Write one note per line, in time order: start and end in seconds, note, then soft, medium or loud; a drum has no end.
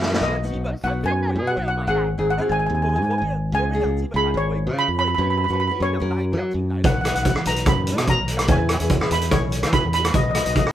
0.00 0.20 F#2 medium
0.00 snare medium
0.13 snare medium
0.21 0.51 B1 loud
0.21 0.35 B3 medium
0.21 0.35 D#4 medium
0.21 0.36 F#4 medium
0.21 0.87 D#5 loud
0.44 0.69 B3 medium
0.44 0.69 D#4 medium
0.44 0.69 F#4 medium
0.54 0.73 B1 medium
0.84 1.03 B1 medium
0.84 1.34 B3 medium
0.84 1.35 D#4 medium
0.84 1.35 F#4 medium
0.84 1.06 F#5 medium
1.04 1.37 F#2 medium
1.04 1.48 G#5 loud
1.36 1.55 B2 medium
1.47 1.57 F#5 medium
1.57 1.85 B1 medium
1.68 1.77 F#5 medium
1.87 2.17 G#1 loud
1.87 2.06 C4 medium
1.87 2.07 D#4 medium
1.87 2.07 G#4 medium
1.87 2.29 F#5 loud
2.18 2.38 G#1 medium
2.18 2.30 C4 medium
2.18 2.31 D#4 medium
2.18 2.31 G#4 medium
2.30 2.49 F#5 medium
2.38 2.88 C4 medium
2.38 2.89 D#4 medium
2.38 2.89 G#4 medium
2.49 2.69 G#1 medium
2.49 2.58 G#5 medium
2.59 2.66 G#5 medium
2.67 3.02 D#2 loud
2.67 2.73 G#5 medium
2.75 2.81 G#5 medium
2.82 2.88 G#5 medium
2.89 2.95 G#5 medium
2.96 3.03 G#5 medium
3.02 3.21 G#2 loud
3.02 3.10 G#5 medium
3.11 3.17 G#5 medium
3.18 3.50 G#1 medium
3.18 3.25 G#5 medium
3.52 3.82 C#2 loud
3.52 3.66 C#4 medium
3.52 3.66 F4 medium
3.52 3.66 G#4 medium
3.52 4.18 G#5 loud
3.73 3.99 C#4 medium
3.73 3.99 F4 medium
3.73 3.99 G#4 medium
3.84 4.03 C#2 medium
4.14 4.33 C#2 medium
4.14 4.65 C#4 medium
4.14 4.65 F4 medium
4.14 4.65 G#4 medium
4.14 4.37 B5 loud
4.34 4.68 G#1 loud
4.34 4.75 C#5 loud
4.67 4.86 C#3 loud
4.79 4.97 B5 loud
4.88 5.16 F2 medium
4.99 5.06 B5 loud
5.08 5.13 B5 medium
5.15 5.47 F#2 loud
5.15 5.37 C#4 medium
5.15 5.20 B5 medium
5.19 5.37 F#4 medium
5.19 5.37 B4 medium
5.19 5.28 B5 medium
5.30 5.36 B5 medium
5.38 5.43 B5 medium
5.44 5.51 B5 medium
5.48 5.69 F#2 medium
5.48 5.61 C#4 medium
5.48 5.62 F#4 medium
5.48 5.62 B4 medium
5.53 5.58 B5 medium
5.60 5.66 B5 medium
5.68 5.99 C#4 medium
5.68 5.99 F#4 medium
5.68 6.01 B4 medium
5.68 5.73 B5 medium
5.80 5.99 F#2 medium
5.80 6.60 C#5 loud
6.00 6.34 F#2 loud
6.00 6.67 C#4 medium
6.00 6.67 F#4 medium
6.00 6.68 A#4 medium
6.33 6.52 F#3 loud
6.54 6.82 F#2 medium
6.83 7.13 B1 loud
6.83 6.97 D#4 medium
6.83 6.97 F#4 medium
6.83 6.97 B4 medium
6.83 6.93 F#5 loud
6.83 kick loud
6.83 closed hi-hat medium
6.94 7.00 F#5 medium
7.01 7.29 D#4 medium
7.01 7.29 F#4 medium
7.01 7.07 F#5 medium
7.01 cross-stick medium
7.01 closed hi-hat medium
7.05 7.30 B4 medium
7.05 7.14 F#5 medium
7.15 7.35 B1 medium
7.15 7.22 F#5 medium
7.15 closed hi-hat medium
7.23 7.29 F#5 medium
7.23 kick medium
7.23 closed hi-hat medium
7.30 7.37 F#5 medium
7.36 cross-stick medium
7.45 7.65 B1 medium
7.45 7.96 D#4 medium
7.45 7.96 F#4 medium
7.45 7.96 B4 medium
7.45 7.68 A#5 medium
7.45 closed hi-hat medium
7.56 closed hi-hat medium
7.66 7.98 F#2 loud
7.66 8.10 B5 loud
7.66 kick loud
7.66 cross-stick medium
7.66 closed hi-hat medium
7.87 closed hi-hat medium
7.98 8.17 B2 medium
7.98 cross-stick medium
7.98 closed hi-hat medium
8.07 8.51 A#5 loud
8.07 kick medium
8.07 closed hi-hat medium
8.18 8.46 B1 medium
8.28 closed hi-hat medium
8.39 cross-stick medium
8.39 closed hi-hat medium
8.48 8.78 E2 loud
8.48 8.67 E4 medium
8.48 8.68 G#4 medium
8.48 8.68 B4 medium
8.48 9.14 G#5 loud
8.48 kick loud
8.48 closed hi-hat medium
8.69 cross-stick medium
8.69 closed hi-hat medium
8.80 8.99 E2 medium
8.80 8.92 E4 medium
8.80 8.93 G#4 medium
8.80 8.93 B4 medium
8.80 closed hi-hat medium
8.90 kick medium
8.90 closed hi-hat medium
9.01 9.50 E4 medium
9.01 9.50 G#4 medium
9.01 9.51 B4 medium
9.01 cross-stick medium
9.11 9.30 E2 medium
9.11 9.33 B5 medium
9.11 closed hi-hat medium
9.21 closed hi-hat medium
9.31 9.64 B1 loud
9.31 9.74 C#5 loud
9.31 kick loud
9.31 cross-stick medium
9.31 closed hi-hat medium
9.52 closed hi-hat medium
9.63 9.82 E3 loud
9.63 cross-stick medium
9.63 closed hi-hat medium
9.73 9.93 B5 loud
9.73 kick medium
9.73 closed hi-hat medium
9.84 10.12 E2 medium
9.93 10.15 B5 loud
9.93 closed hi-hat medium
10.05 cross-stick medium
10.05 closed hi-hat medium
10.14 10.43 B1 loud
10.14 10.28 D#4 medium
10.14 10.28 F#4 medium
10.14 10.28 B4 medium
10.14 10.22 D#5 medium
10.14 kick loud
10.14 closed hi-hat medium
10.23 10.30 D#5 medium
10.31 10.36 D#5 medium
10.31 cross-stick medium
10.31 closed hi-hat medium
10.35 10.60 D#4 medium
10.35 10.61 F#4 medium
10.35 10.61 B4 medium
10.35 10.44 D#5 medium
10.45 10.65 B1 medium
10.45 10.51 D#5 medium
10.45 closed hi-hat medium
10.52 10.58 D#5 medium
10.52 kick medium
10.52 closed hi-hat medium
10.59 10.67 D#5 medium
10.66 cross-stick medium